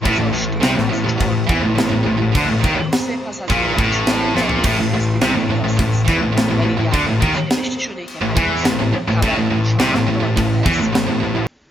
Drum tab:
CC |x---x---x---x---|x---x---x---x---|x---x---x---x---|x---x---x---x---|
SD |----oo------o---|----o-------o-o-|----o-----o-o---|----o-------o---|
FT |----------------|---------------o|----------------|----------------|
BD |o-------o-o-----|o-o-----o-o-----|o-------o-o-----|o-o-------o-----|

CC |x---x---x---x---|
SD |----oo----o-o---|
FT |----------------|
BD |o-------o-o-----|